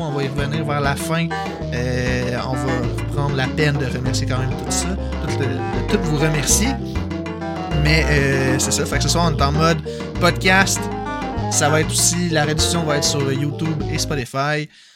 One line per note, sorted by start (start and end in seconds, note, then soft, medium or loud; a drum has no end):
0.07 0.25 C3 medium
0.07 0.33 E3 medium
0.07 0.33 E4 medium
0.07 0.33 E5 medium
0.07 high conga soft
0.23 0.39 A2 medium
0.23 high conga medium
0.23 high timbale medium
0.23 low timbale medium
0.23 short guiro medium
0.38 0.81 A2 medium
0.38 0.51 A3 medium
0.38 0.51 A4 medium
0.38 0.51 C5 medium
0.38 high conga medium
0.38 high timbale medium
0.38 short guiro medium
0.53 0.66 E3 medium
0.53 0.66 E4 medium
0.53 0.66 E5 medium
0.53 high conga soft
0.53 low conga medium
0.53 high timbale medium
0.53 long guiro medium
0.53 claves medium
0.69 0.94 A3 medium
0.69 0.94 A4 medium
0.69 0.94 C5 medium
0.69 high conga soft
0.69 low conga medium
0.84 1.55 E2 medium
0.84 high conga medium
0.84 high timbale medium
0.84 low timbale medium
0.84 short guiro medium
0.99 1.12 E3 medium
0.99 1.12 E4 medium
0.99 1.12 E5 medium
0.99 high conga medium
0.99 high timbale medium
0.99 short guiro medium
0.99 claves medium
1.15 1.27 E3 medium
1.15 1.27 E4 medium
1.15 1.28 E5 medium
1.15 high conga soft
1.15 high timbale medium
1.15 long guiro medium
1.30 1.55 G3 medium
1.30 1.48 G3 loud
1.30 1.56 G4 medium
1.30 1.55 A#4 medium
1.30 high conga soft
1.46 1.61 E3 medium
1.46 high conga medium
1.46 high timbale medium
1.46 low timbale medium
1.46 short guiro medium
1.46 claves medium
1.61 2.03 D#2 medium
1.61 1.86 D#3 medium
1.61 1.86 D#4 medium
1.61 1.86 D#5 medium
1.61 high conga soft
1.61 short guiro medium
1.76 high conga soft
1.76 high timbale medium
1.76 long guiro medium
1.91 2.16 G3 medium
1.91 2.16 G4 medium
1.91 2.17 A#4 medium
1.91 high conga soft
2.06 2.77 D2 medium
2.06 high conga medium
2.06 high timbale medium
2.06 low timbale medium
2.06 short guiro medium
2.06 claves medium
2.22 2.47 D3 medium
2.22 2.47 D4 medium
2.22 2.47 D5 medium
2.22 high conga medium
2.22 high timbale medium
2.22 short guiro medium
2.37 high conga soft
2.37 high timbale medium
2.37 long guiro medium
2.37 claves medium
2.52 2.77 D3 medium
2.52 2.67 D3 medium
2.52 2.77 D4 medium
2.52 2.78 D5 medium
2.52 high conga soft
2.67 2.77 E3 medium
2.67 high conga medium
2.67 high timbale medium
2.67 low timbale medium
2.67 short guiro medium
2.82 3.26 A1 loud
2.82 2.96 F3 medium
2.82 2.96 F4 medium
2.82 2.96 A4 medium
2.82 high conga medium
2.82 high timbale medium
2.82 short guiro medium
2.98 3.11 D3 medium
2.98 3.11 D4 medium
2.98 3.11 D5 medium
2.98 high conga soft
2.98 low conga medium
2.98 high timbale medium
2.98 long guiro medium
2.98 claves medium
3.13 3.38 F3 medium
3.13 3.39 F4 medium
3.13 3.39 A4 medium
3.13 high conga soft
3.13 low conga medium
3.29 4.00 D#2 medium
3.29 high conga medium
3.29 high timbale medium
3.29 low timbale medium
3.29 short guiro medium
3.44 3.57 C#3 medium
3.44 3.57 C#4 medium
3.44 3.57 C#5 medium
3.44 high conga medium
3.44 high timbale loud
3.44 short guiro medium
3.44 claves medium
3.59 3.72 C#3 medium
3.59 3.72 C#4 medium
3.59 3.72 C#5 medium
3.59 high conga soft
3.59 high timbale medium
3.59 long guiro medium
3.75 4.00 F#3 medium
3.75 4.00 F#4 medium
3.75 4.00 A#4 medium
3.75 high conga soft
3.75 high timbale medium
3.90 high conga medium
3.90 short guiro medium
3.90 claves medium
4.05 4.47 G#1 medium
4.05 4.30 C3 medium
4.05 4.30 C4 medium
4.05 4.31 C5 medium
4.05 high conga soft
4.05 low timbale medium
4.05 short guiro medium
4.21 high conga soft
4.21 long guiro medium
4.36 4.53 C3 medium
4.36 4.61 D#3 medium
4.36 4.61 F#4 medium
4.36 high conga soft
4.36 low timbale medium
4.51 5.22 C#2 medium
4.51 4.68 D#3 medium
4.51 high conga medium
4.51 low timbale medium
4.51 short guiro medium
4.51 claves medium
4.66 4.92 C3 medium
4.66 4.83 F#3 loud
4.66 4.92 C4 medium
4.66 4.92 C5 medium
4.66 high conga medium
4.66 low timbale medium
4.66 short guiro medium
4.82 4.96 F3 medium
4.82 high conga soft
4.82 high timbale medium
4.82 long guiro medium
4.82 claves medium
4.97 5.14 G#2 medium
4.97 5.22 C3 medium
4.97 5.22 C4 medium
4.97 5.22 C5 medium
4.97 high conga soft
5.12 5.26 C3 medium
5.12 high conga medium
5.12 high timbale medium
5.12 low timbale medium
5.12 short guiro medium
5.27 5.70 G#1 medium
5.27 5.43 D#3 medium
5.27 5.40 F3 medium
5.27 5.41 F4 medium
5.27 5.40 G#4 medium
5.27 high conga medium
5.27 high timbale medium
5.27 short guiro medium
5.42 5.55 C3 medium
5.42 5.59 F3 medium
5.42 5.56 C4 medium
5.42 5.56 C5 medium
5.42 high conga soft
5.42 low conga medium
5.42 high timbale medium
5.42 long guiro medium
5.42 claves medium
5.58 5.83 F3 medium
5.58 5.74 G3 loud
5.58 5.83 F4 medium
5.58 5.84 G#4 medium
5.58 high conga soft
5.73 6.44 G1 medium
5.73 5.88 D#3 medium
5.73 high conga medium
5.73 high timbale medium
5.73 low timbale medium
5.73 short guiro medium
5.88 6.01 A#2 medium
5.88 6.06 C#3 medium
5.88 6.01 A#3 medium
5.88 6.01 A#4 medium
5.88 high conga medium
5.88 high timbale loud
5.88 short guiro medium
5.88 claves medium
6.04 6.16 A#2 medium
6.04 6.18 D3 medium
6.04 6.16 A#3 medium
6.04 6.16 A#4 medium
6.04 high conga soft
6.04 high timbale medium
6.04 long guiro medium
6.18 6.44 D3 medium
6.18 6.36 E3 loud
6.18 6.44 D4 medium
6.18 6.44 F4 medium
6.18 high conga soft
6.34 6.48 C3 medium
6.34 high conga loud
6.34 high timbale medium
6.34 low timbale medium
6.34 short guiro medium
6.34 claves medium
6.49 6.92 C2 loud
6.49 6.74 A#2 medium
6.49 6.63 B2 medium
6.49 6.74 A#3 medium
6.49 6.74 A#4 medium
6.49 high conga soft
6.49 short guiro medium
6.64 6.73 A#2 medium
6.64 high conga soft
6.64 high timbale medium
6.64 long guiro medium
6.79 7.04 E3 medium
6.79 7.05 E4 medium
6.79 7.05 G4 medium
6.79 high conga soft
6.95 7.66 F2 medium
6.95 high conga medium
6.95 high timbale medium
6.95 low timbale medium
6.95 short guiro medium
6.95 claves medium
7.10 7.35 E3 medium
7.10 7.35 E4 medium
7.10 7.36 E5 medium
7.10 high conga medium
7.10 high timbale medium
7.10 short guiro medium
7.26 7.40 A3 medium
7.26 high conga soft
7.26 high timbale medium
7.26 long guiro medium
7.26 claves medium
7.41 7.66 E3 medium
7.41 7.57 G3 medium
7.41 7.66 E4 medium
7.41 7.66 E5 medium
7.41 high conga soft
7.56 7.70 F#3 loud
7.56 high conga medium
7.56 high timbale medium
7.56 low timbale medium
7.56 short guiro medium
7.71 8.14 C2 medium
7.71 7.87 F3 loud
7.71 7.84 A3 medium
7.71 7.84 A4 medium
7.71 7.84 C5 medium
7.71 high conga loud
7.71 high timbale medium
7.71 short guiro medium
7.86 8.01 E3 medium
7.86 7.99 E3 medium
7.86 8.00 E4 medium
7.86 8.00 E5 medium
7.86 high conga soft
7.86 low conga medium
7.86 high timbale medium
7.86 long guiro medium
7.86 claves medium
8.01 8.19 C3 medium
8.01 8.27 A3 medium
8.01 8.27 A4 medium
8.01 8.27 C5 medium
8.01 high conga soft
8.17 8.88 F2 medium
8.17 8.29 A2 medium
8.17 high conga medium
8.17 high timbale medium
8.17 low timbale medium
8.17 short guiro medium
8.28 8.36 F2 medium
8.32 8.45 F3 medium
8.32 8.45 F4 medium
8.32 8.45 F5 medium
8.32 high conga medium
8.32 high timbale loud
8.32 short guiro medium
8.32 claves medium
8.37 9.09 G#2 medium
8.47 8.60 F3 medium
8.47 8.60 F4 medium
8.47 8.60 F5 medium
8.47 high conga soft
8.47 high timbale loud
8.47 long guiro medium
8.63 8.88 G#3 medium
8.63 8.88 G#4 medium
8.63 8.88 C5 medium
8.63 high conga soft
8.63 high timbale loud
8.78 high conga medium
8.78 short guiro medium
8.78 claves medium
8.93 9.35 A#1 loud
8.93 9.18 F3 medium
8.93 9.18 F4 medium
8.93 9.19 F5 loud
8.93 high conga soft
8.93 low timbale loud
8.93 short guiro medium
9.08 high conga soft
9.08 low timbale medium
9.08 long guiro medium
9.23 9.49 G#3 medium
9.23 9.49 G#4 medium
9.23 9.49 A#4 medium
9.23 high conga soft
9.23 low timbale medium
9.38 10.09 D#2 medium
9.38 high conga medium
9.38 low timbale medium
9.38 short guiro medium
9.38 claves medium
9.54 9.67 G3 loud
9.54 9.67 G4 medium
9.54 9.67 G5 medium
9.54 high conga medium
9.54 low timbale medium
9.54 short guiro medium
9.69 high conga soft
9.69 high timbale medium
9.69 long guiro medium
9.69 claves medium
9.85 10.10 A#3 medium
9.85 10.10 A#4 medium
9.85 10.10 D5 medium
9.85 high conga soft
10.00 high conga medium
10.00 high timbale medium
10.00 low timbale medium
10.00 short guiro medium
10.15 10.57 A#1 medium
10.15 10.40 A#3 medium
10.15 10.40 A#4 medium
10.15 10.40 D5 medium
10.15 high conga medium
10.15 high timbale medium
10.15 short guiro medium
10.30 high conga soft
10.30 low conga medium
10.30 high timbale medium
10.30 long guiro medium
10.30 claves medium
10.45 10.62 D3 medium
10.45 10.71 A#3 medium
10.45 10.71 A#4 medium
10.45 10.71 D5 medium
10.45 high conga soft
10.45 low conga medium
10.60 11.31 G#1 medium
10.60 10.74 F3 medium
10.60 high conga medium
10.60 high timbale medium
10.60 low timbale medium
10.60 short guiro medium
10.75 10.89 G#3 medium
10.75 10.92 A#3 medium
10.75 10.89 G#4 medium
10.75 10.89 G#5 medium
10.75 high conga medium
10.75 high timbale medium
10.75 short guiro medium
10.75 claves medium
10.91 11.04 G#3 medium
10.91 11.05 C4 medium
10.91 11.04 G#4 medium
10.91 11.04 G#5 medium
10.91 high conga soft
10.91 high timbale medium
10.91 long guiro medium
11.05 11.32 C4 medium
11.05 11.23 D4 loud
11.05 11.32 C5 medium
11.05 11.33 D#5 medium
11.05 high conga soft
11.22 11.34 C4 loud
11.22 high conga loud
11.22 high timbale medium
11.22 low timbale medium
11.22 short guiro medium
11.22 claves medium
11.32 11.44 A#3 medium
11.36 11.79 G#2 medium
11.36 11.49 G#3 medium
11.36 11.50 G#4 medium
11.36 11.50 G#5 medium
11.36 high conga soft
11.36 short guiro medium
11.42 11.53 G#3 medium
11.52 11.67 F#3 medium
11.52 11.65 C4 medium
11.52 11.65 C5 medium
11.52 11.65 D#5 medium
11.52 high conga soft
11.52 high timbale medium
11.52 long guiro medium
11.67 11.76 C3 loud
11.67 11.93 G#3 medium
11.67 11.93 G#4 medium
11.67 11.93 G#5 medium
11.67 high conga soft
11.82 12.53 A#1 medium
11.82 high conga medium
11.82 high timbale medium
11.82 low timbale medium
11.82 short guiro medium
11.82 claves medium
11.98 12.23 F3 medium
11.98 12.23 F4 medium
11.98 12.24 F5 medium
11.98 high conga medium
11.98 high timbale medium
11.98 short guiro medium
12.13 high conga soft
12.13 high timbale medium
12.13 long guiro medium
12.13 claves medium
12.29 12.54 A#3 medium
12.29 12.54 A4 medium
12.29 12.54 A#4 medium
12.29 high conga soft
12.43 high conga medium
12.43 high timbale medium
12.43 low timbale medium
12.43 short guiro medium
12.58 13.01 F2 medium
12.58 12.87 F3 medium
12.58 12.84 A#3 medium
12.58 12.84 A4 medium
12.58 12.84 A#4 medium
12.58 high conga medium
12.58 high timbale medium
12.58 short guiro medium
12.74 high conga soft
12.74 low conga medium
12.74 high timbale medium
12.74 long guiro medium
12.74 claves medium
12.89 13.17 E3 medium
12.89 13.14 A#3 medium
12.89 13.14 A4 medium
12.89 13.15 A#4 medium
12.89 high conga soft
13.04 13.75 A1 medium
13.04 high conga medium
13.04 high timbale medium
13.04 low timbale medium
13.04 short guiro medium
13.19 13.27 C3 soft
13.19 13.32 E3 medium
13.19 13.32 E4 medium
13.19 13.32 E5 medium
13.19 high conga medium
13.19 high timbale loud
13.19 short guiro medium
13.19 claves medium
13.35 13.47 E3 medium
13.35 13.48 E4 medium
13.35 13.48 E5 medium
13.35 high conga soft
13.35 high timbale medium
13.35 long guiro medium
13.50 13.75 G3 medium
13.50 13.76 G4 medium
13.50 13.76 A4 medium
13.50 high conga soft
13.65 high conga medium
13.65 high timbale medium
13.65 low timbale medium
13.65 short guiro medium
13.65 claves medium
13.80 14.21 G#1 medium
13.80 13.93 F#3 medium
13.80 13.93 F#4 medium
13.80 13.93 F#5 medium
13.80 high conga soft
13.80 short guiro medium
13.95 14.08 C4 medium
13.95 14.08 C5 medium
13.95 14.08 D#5 medium
13.95 high conga soft
13.95 high timbale medium
13.95 long guiro medium
14.10 14.21 F#3 medium
14.10 14.21 F#4 medium
14.10 14.21 F#5 medium
14.10 high conga soft